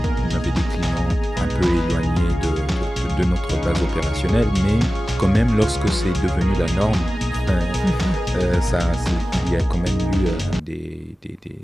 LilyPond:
<<
  \new Staff \with { instrumentName = "Analog synth pad" } { \time 4/4 \key gis \dorian \tempo 4 = 113 << { <dis'' gis'' ais''>1 | <cis'' eis'' cis'''>1~ | <cis'' eis'' cis'''>1 | <dis'' gis'' ais''>1~ |
<dis'' gis'' ais''>1 | } \\ { gis'1~ | gis'1~ | gis'1 | gis'1~ |
gis'1 | } >> }
  \new Staff \with { instrumentName = "Analog synth lead" } { \time 4/4 \key gis \dorian ais'8 r2 b'4. | eis'8 r2 dis'4. | gis'8 r2 eis'4. | ais'8 r2 gis'4. |
ais'8 r2 dis'4. | }
  \new Staff \with { instrumentName = "Analog polysynth" } { \time 4/4 \key gis \dorian <ais b dis' gis'>4. <ais b dis' gis'>4 <gis b dis' gis'>4. | <gis cis' eis' gis'>4. <gis cis' eis' gis'>4 <gis cis' eis' b'>4 <gis cis' eis' gis'>8 | <gis cis' eis' gis'>4. <gis cis' eis' gis'>4 <gis cis' eis' b'>4 <gis cis' eis' gis'>8 | <ais b dis' gis'>4. <ais b dis' gis'>4 <b dis' ais' b'>4 <ais b dis' gis'>8 |
<ais b dis' gis'>4. <ais b dis' gis'>4 <ais b dis' gis'>4. | }
  \new Staff \with { instrumentName = "Fingered electric bass" } { \clef bass \time 4/4 \key gis \dorian r16 b,,16 b,,16 b,,16 r8 b,,16 b,,16 r8 b,,16 b,,16 r8 b,,16 b,,16 | r16 cis,16 cis,16 cis,16 r8 b,,16 cis,16 r8 cis,16 cis,16 r8 cis,16 cis,16 | r16 cis,16 cis,16 cis,16 r8 b,,16 cis,16 r8 cis,16 cis,16 r8 cis,16 cis,16 | r16 b,,16 b,,16 b,,16 r8 b,,16 b,,16 r8 b,,16 b,,16 r8 b,,16 b,,16 |
r16 b,,16 b,,16 b,,16 r8 b,,16 b,,16 r8 b,,16 b,,16 r8 fis,,16 b,,16 | }
  \new DrumStaff \with { instrumentName = "Drums" } \drummode { \time 4/4 <hh bd>16 hh16 hh16 hh16 <hc hh bd sn>16 hh16 <hc hh>16 hh16 <hh bd>16 hh16 hh16 hh16 <hc hh bd sn>16 <hh sn>16 hh16 hh16 | <hh bd>16 hh16 hh16 hh16 <hc hh bd sn>16 hh16 hh16 hh16 <hh bd>16 hh16 hh16 hh16 <hc hh bd sn>16 hh16 hh16 hh16 | <hh bd>16 hh16 hh16 hh16 <hc hh bd sn>16 hh16 <hc hh>16 hh16 <hh bd>16 hh16 hh16 hh16 <hc hh bd sn>16 <hh sn>16 hh16 hh16 | <hh bd>16 hh16 hh16 hh16 <hc hh bd sn>16 hh16 hh16 hh16 <hh bd>16 hh16 hh16 hh16 <hc hh bd sn>16 hh16 hh16 hh16 |
<hh bd>16 hh16 <hh bd>16 hh16 <hc hh bd sn>16 hh16 <hc hh>16 hh16 <hh bd>16 hh16 hh16 hh16 <hh bd sn>16 <hh sn>16 hh16 <hh sn>16 | }
>>